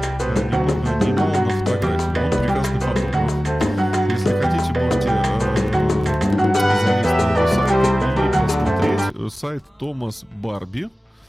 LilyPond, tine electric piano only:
\new Staff \with { instrumentName = "Tine electric piano" } { \clef bass \time 4/4 \key g \major \tempo 4 = 184 c,4. d,4. g,4~ | g,4. e,4. c,4~ | c,4. d,4. g,4~ | g,4. e,4. c,4~ |
c,4. d,4. g,4~ | g,4. e,4. c,4~ | c,4. d,4 fis,8 g,4 | }